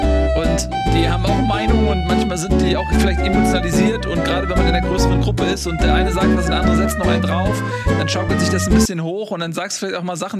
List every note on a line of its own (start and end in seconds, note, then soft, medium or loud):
0.02 0.38 C2 medium
0.02 0.25 E3 medium
0.02 0.25 G3 medium
0.02 0.25 B3 medium
0.02 0.26 D4 medium
0.02 0.25 E4 medium
0.02 0.25 G4 medium
0.02 0.25 B4 medium
0.02 0.44 E5 loud
0.44 0.79 B1 medium
0.44 0.56 E3 medium
0.44 0.56 G3 medium
0.44 0.56 B3 medium
0.44 0.56 D4 medium
0.44 0.56 E4 medium
0.44 0.57 G4 medium
0.44 0.56 B4 loud
0.71 1.23 G5 medium
0.86 1.52 A1 medium
0.86 1.07 E3 medium
0.86 1.08 G3 medium
0.86 1.08 C4 medium
0.86 1.08 E4 medium
0.86 1.08 A4 medium
1.27 1.39 E3 medium
1.27 1.39 G3 medium
1.27 1.39 C4 medium
1.27 1.39 E4 medium
1.27 1.39 A4 loud
1.27 1.70 G5 medium
1.53 1.68 C4 soft
1.53 1.68 E4 soft
1.53 1.68 A4 medium
1.68 2.34 D2 medium
1.68 1.90 D3 medium
1.68 1.90 A3 medium
1.68 1.90 C4 medium
1.68 1.91 F#4 medium
1.68 1.91 A4 medium
1.68 2.36 F#5 medium
2.09 2.21 D3 medium
2.09 2.21 A3 medium
2.09 2.21 C4 medium
2.09 2.22 F#4 medium
2.09 2.22 A4 loud
2.49 2.90 D2 medium
2.49 2.72 D3 medium
2.49 2.73 F#3 medium
2.49 2.73 A3 medium
2.49 2.73 C#4 medium
2.49 2.73 F#4 medium
2.49 2.73 A4 medium
2.77 2.92 A5 medium
2.91 3.31 C#2 medium
2.91 3.04 D3 medium
2.91 3.04 F#3 medium
2.91 3.04 A3 medium
2.91 3.04 C#4 medium
2.91 3.04 F#4 medium
2.91 3.04 A4 medium
2.91 3.17 G5 medium
3.17 3.33 A3 soft
3.17 3.32 C#4 soft
3.17 3.32 F#4 medium
3.17 3.32 F5 medium
3.32 3.73 A1 medium
3.32 3.55 D3 medium
3.32 3.55 F#3 medium
3.32 3.55 A3 medium
3.32 3.55 C#4 medium
3.32 3.56 F#4 medium
3.32 3.55 A4 medium
3.32 3.59 F#5 medium
3.59 3.74 D5 medium
3.73 4.13 B1 medium
3.73 3.85 D3 medium
3.73 3.86 F#3 medium
3.73 3.86 A3 medium
3.73 3.86 C#4 medium
3.73 3.86 F#4 medium
3.73 3.86 A4 medium
3.73 4.00 B4 medium
4.00 4.15 D5 medium
4.14 4.55 C#2 medium
4.14 4.37 C#3 medium
4.14 4.38 E3 medium
4.14 4.37 G3 medium
4.14 4.38 B3 medium
4.14 4.38 C#4 medium
4.14 4.38 E4 medium
4.14 4.38 G4 medium
4.14 4.38 B4 medium
4.14 4.30 E5 medium
4.29 4.43 D5 medium
4.43 4.57 E5 medium
4.55 4.96 B1 medium
4.55 4.68 C#3 medium
4.55 4.69 E3 medium
4.55 4.69 G3 medium
4.55 4.69 B3 medium
4.55 4.69 C#4 loud
4.55 4.69 E4 medium
4.55 4.69 G4 medium
4.55 4.69 B4 loud
4.55 4.84 F#5 medium
4.82 4.97 B3 soft
4.82 4.97 C#4 soft
4.82 4.97 G4 medium
4.82 4.97 B4 medium
4.96 5.38 A#1 medium
4.96 5.20 C#3 medium
4.96 5.20 E3 medium
4.96 5.19 F#3 medium
4.96 5.20 A#3 medium
4.96 5.20 C#4 medium
4.96 5.20 E4 medium
4.96 5.21 F#4 medium
4.96 5.13 A#4 medium
4.96 5.20 A#4 medium
5.37 5.80 C#2 medium
5.37 5.50 C#3 medium
5.37 5.51 E3 medium
5.37 5.51 F#3 medium
5.37 5.51 A#3 medium
5.37 5.51 C#4 medium
5.37 5.51 E4 medium
5.37 5.51 F#4 medium
5.37 5.51 A#4 medium
5.65 5.80 F5 medium
5.79 6.21 B1 medium
5.79 6.02 B2 medium
5.79 6.02 F#3 medium
5.79 6.02 A3 medium
5.79 6.02 D4 medium
5.79 6.03 F#4 medium
5.79 6.04 B4 medium
5.79 6.07 F#5 medium
6.06 6.21 A4 medium
6.20 6.63 C#2 medium
6.20 6.33 B2 medium
6.20 6.33 F#3 medium
6.20 6.33 A3 medium
6.20 6.33 D4 medium
6.20 6.34 F#4 loud
6.20 6.34 B4 loud
6.20 6.48 C#5 medium
6.46 6.61 A3 soft
6.46 6.62 D4 soft
6.46 6.62 F#4 medium
6.46 6.63 F#5 medium
6.62 7.03 D2 medium
6.62 6.85 B2 medium
6.62 6.85 F#3 medium
6.62 6.85 A3 medium
6.62 6.85 D4 medium
6.62 6.85 F#4 medium
6.62 6.86 B4 medium
6.62 6.89 E5 medium
6.90 7.05 D#5 medium
7.02 7.44 F#2 medium
7.02 7.15 B2 medium
7.02 7.16 F#3 medium
7.02 7.16 A3 medium
7.02 7.16 D4 medium
7.02 7.16 F#4 loud
7.02 7.29 D5 medium
7.07 7.17 B4 medium
7.30 7.45 C#5 medium
7.44 7.85 A2 medium
7.44 7.68 E3 medium
7.44 7.68 G3 medium
7.44 7.68 C4 medium
7.44 7.68 E4 medium
7.44 7.68 A4 medium
7.44 7.71 C5 medium
7.71 7.86 B4 medium
7.86 8.27 G2 medium
7.86 7.99 E3 medium
7.86 7.99 G3 medium
7.86 8.00 C4 medium
7.86 8.00 E4 medium
7.86 8.00 A4 medium
7.86 8.12 C#5 medium
8.13 8.29 C4 soft
8.13 8.29 E4 soft
8.13 8.28 A4 soft
8.13 8.28 D5 medium
8.27 8.68 F#2 medium
8.27 8.51 D3 medium
8.27 8.51 A3 medium
8.27 8.51 C4 medium
8.27 8.51 F#4 medium
8.27 8.51 A4 medium
8.27 8.67 D#5 medium
8.70 8.85 D2 medium
8.70 8.82 D3 medium
8.70 8.82 A3 medium
8.70 8.82 C4 medium
8.70 8.82 F#4 medium
8.70 8.83 A4 loud
8.70 8.85 C5 medium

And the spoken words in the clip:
und die haben auch Meinungen und manchmal sind die auch vielleicht emotionalisiert und gerade wenn man in einer größeren Gruppe ist und der eine sagt was und der andere setzt noch einen drauf, dann schaukelt sich das ein bisschen hoch und dann sagst du vielleicht auch mal Sachen,